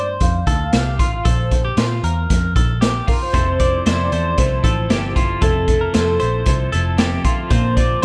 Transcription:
Already playing: picked electric bass G2, clean electric guitar C5
0.20 picked electric bass F2, soft synth lead F5, kick, closed hi-hat
0.47 picked electric bass D2, clean electric guitar A4, kick, closed hi-hat
0.73 picked electric bass C2, clean electric guitar G4, snare, closed hi-hat
0.99 picked electric bass A1, clean electric guitar F4, kick, closed hi-hat
1.25 picked electric bass A#1, clean electric guitar A4, soft synth lead C5, kick, closed hi-hat
1.51 kick, closed hi-hat
1.65 clean electric guitar G4
1.77 picked electric bass A#2, clean electric guitar F4, snare, closed hi-hat
2.04 picked electric bass E2, clean electric guitar A#4, closed hi-hat
2.30 picked electric bass F2, kick, snare, closed hi-hat
2.56 picked electric bass A#1, clean electric guitar A4, kick, closed hi-hat
2.81 clean electric guitar G4, snare, closed hi-hat
3.07 clean electric guitar F4, soft synth lead A#4, kick, open hi-hat
3.22 soft synth lead C5
3.34 picked electric bass F1, clean electric guitar F2 C3 F3 C4 E4 A4 C5, kick, closed hi-hat
3.59 clean electric guitar F3 C4 E4 A4 D5, kick, closed hi-hat
3.86 clean electric guitar F2 C3 F3 C4 E4 A4 C5, picked electric bass F2, soft synth lead D5, snare, closed hi-hat
4.12 picked electric bass E2, clean electric guitar F3 C4 E4 A4 C5, closed hi-hat
4.37 picked electric bass C2, clean electric guitar F3 C4 E4 A4, soft synth lead C5, kick, snare, closed hi-hat
4.64 picked electric bass A1, clean electric guitar F3 C4 E4 A4, kick, closed hi-hat
4.90 picked electric bass G1, clean electric guitar F2 C3 F3 C4 E4 G4 A4, snare, closed hi-hat
5.15 picked electric bass G1, clean electric guitar F3 C4 E4 F4 A4, kick, closed hi-hat
5.41 picked electric bass F1, clean electric guitar F2 C3 F3 C4 E4 A4, soft synth lead A4, kick, closed hi-hat
5.68 clean electric guitar F3 C4 E4 A4, kick, closed hi-hat
5.81 clean electric guitar A#4
5.93 clean electric guitar F2 C3 F3 C4 E4 A4 C5, picked electric bass F2, soft synth lead A4, snare, closed hi-hat
6.20 picked electric bass A#1, clean electric guitar F3 C4 E4 A4 C5, closed hi-hat
6.46 picked electric bass C2, clean electric guitar F3 C4 E4 A4, kick, closed hi-hat
6.72 picked electric bass F1, clean electric guitar F3 C4 E4 A4, closed hi-hat
6.98 clean electric guitar F2 C3 F3 C4 E4 G4 A4, snare, closed hi-hat
7.25 clean electric guitar F3 C4 E4 F4 A4, kick, closed hi-hat
7.50 picked electric bass A#1, clean electric guitar A#2 D3 F3 A#3 C4 F4 C5, soft synth lead C5, kick, closed hi-hat
7.77 clean electric guitar F3 A#3 C4 F4 D5, kick, closed hi-hat

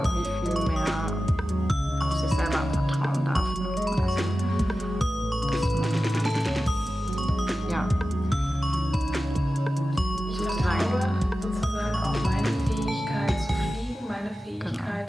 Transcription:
0.04 808-style bass G#1, clean electric guitar G#2, analog synth pad F#3 B3 G#4, synth bell D#6, kick, closed hi-hat
0.25 clean electric guitar G#2, soft synth lead C#5, closed hi-hat
0.45 clean electric guitar F#3, soft synth lead D#5, closed hi-hat
0.51 closed hi-hat
0.56 synth bell C#6, closed hi-hat
0.61 closed hi-hat
0.66 808-style bass G#1, clean electric guitar D#4, soft synth lead C#5, kick
0.76 synth bell D#6
0.86 clean electric guitar G#2, snare, clap, closed hi-hat
1.08 closed hi-hat
1.28 808-style bass D#2, kick, closed hi-hat
1.39 cross-stick
1.49 clean electric guitar F#3, closed hi-hat
1.70 808-style bass C#2, clean electric guitar C#3, analog synth pad E3 D#4 C#5, soft synth lead D#5, synth bell E6, kick, closed hi-hat
1.91 clean electric guitar C#3
2.01 synth bell C#6
2.11 clean electric guitar E3, synth bell C#6, closed hi-hat
2.31 808-style bass C#2, clean electric guitar D#4, synth bell B5, kick, closed hi-hat
2.39 closed hi-hat
2.46 closed hi-hat
2.52 clean electric guitar C#3, snare, clap, closed hi-hat
2.73 808-style bass C#3, kick, closed hi-hat
2.94 closed hi-hat
3.04 cross-stick
3.15 clean electric guitar E3, closed hi-hat
3.35 808-style bass F#1, analog synth pad F#3 G#3 G#4, clean electric guitar F#3, synth bell C#6, kick, closed hi-hat
3.56 clean electric guitar F#3, soft synth lead C#5, closed hi-hat
3.77 clean electric guitar G#3, soft synth lead D#5, closed hi-hat
3.82 closed hi-hat
3.87 synth bell B5, closed hi-hat
3.92 closed hi-hat
3.97 808-style bass F#2, clean electric guitar F#4, soft synth lead C#5, kick
4.08 synth bell C#6
4.17 clean electric guitar F#3, snare, clap, closed hi-hat
4.39 closed hi-hat
4.59 808-style bass F#1, kick, closed hi-hat
4.70 cross-stick
4.80 clean electric guitar G#3, closed hi-hat
5.01 808-style bass A1, clean electric guitar A2, analog synth pad E3 C#4 A4, soft synth lead B4, synth bell D#6, kick, closed hi-hat
5.22 clean electric guitar A2
5.32 synth bell C#6
5.42 clean electric guitar C#3, synth bell C#6, closed hi-hat
5.53 snare
5.62 808-style bass A2, clean electric guitar C#4, synth bell B5, kick, closed hi-hat
5.70 closed hi-hat
5.77 closed hi-hat
5.84 clean electric guitar A2, snare, closed hi-hat
5.91 snare, closed hi-hat
5.97 closed hi-hat
6.04 snare, closed hi-hat
6.10 closed hi-hat
6.15 snare, closed hi-hat
6.20 closed hi-hat
6.25 soft synth lead A4, synth bell A5, snare, closed hi-hat
6.30 closed hi-hat
6.35 snare, closed hi-hat
6.40 closed hi-hat
6.45 808-style bass C#2, clean electric guitar C#3, soft synth lead C#5, snare, closed hi-hat
6.56 snare
6.66 808-style bass G#1, clean electric guitar G#2, analog synth pad F#3 B3 G#4, synth bell D#6, kick, closed hi-hat, crash
6.87 clean electric guitar G#2, closed hi-hat
7.08 clean electric guitar F#3, closed hi-hat
7.13 closed hi-hat
7.18 synth bell C#6, closed hi-hat
7.23 closed hi-hat
7.28 808-style bass G#1, clean electric guitar D#4, kick
7.39 synth bell D#6
7.48 clean electric guitar G#2, snare, clap, closed hi-hat
7.70 closed hi-hat
7.90 808-style bass D#2, kick, closed hi-hat
8.01 cross-stick
8.11 clean electric guitar F#3, closed hi-hat
8.32 808-style bass C#2, clean electric guitar C#3, analog synth pad E3 D#4 C#5, synth bell E6, kick, closed hi-hat
8.53 clean electric guitar C#3
8.63 synth bell C#6
8.73 clean electric guitar E3, synth bell C#6, closed hi-hat
8.93 808-style bass C#2, clean electric guitar D#4, synth bell B5, kick, closed hi-hat
9.01 closed hi-hat
9.08 closed hi-hat
9.14 clean electric guitar C#3, snare, clap, closed hi-hat
9.35 808-style bass C#3, kick, closed hi-hat
9.56 closed hi-hat
9.66 cross-stick
9.77 clean electric guitar E3, closed hi-hat
9.97 808-style bass F#1, clean electric guitar F#3, analog synth pad F#3 G#3 G#4, synth bell C#6, kick, closed hi-hat
10.18 clean electric guitar F#3, closed hi-hat
10.39 clean electric guitar G#3, closed hi-hat
10.44 closed hi-hat
10.49 synth bell B5, closed hi-hat
10.54 closed hi-hat
10.59 808-style bass F#2, clean electric guitar F#4, kick
10.70 synth bell C#6
10.79 clean electric guitar F#3, snare, clap, closed hi-hat
11.01 closed hi-hat
11.21 808-style bass F#1, kick, closed hi-hat
11.32 cross-stick
11.42 clean electric guitar G#3, closed hi-hat
11.63 808-style bass A1, clean electric guitar A2, analog synth pad E3 C#4 A4, synth bell D#6, kick, closed hi-hat
11.84 clean electric guitar A2
11.94 synth bell C#6
12.04 clean electric guitar C#3, synth bell C#6, closed hi-hat
12.15 snare
12.25 808-style bass A2, clean electric guitar C#4, synth bell B5, kick, closed hi-hat
12.32 closed hi-hat
12.39 closed hi-hat
12.45 clean electric guitar A2, snare, clap, closed hi-hat
12.53 808-style bass C#2, closed hi-hat
12.60 closed hi-hat
12.66 808-style bass A1, kick, closed hi-hat
12.72 closed hi-hat
12.77 closed hi-hat
12.82 closed hi-hat
12.88 synth bell A5
13.08 clean electric guitar C#3
13.28 808-style bass G#1, clean electric guitar D#3 F#3 G#3 B3, synth bell G#5, kick, snare
13.49 808-style bass G#1, clean electric guitar D#3 F#3 G#3 B3, synth bell G#5, kick, crash

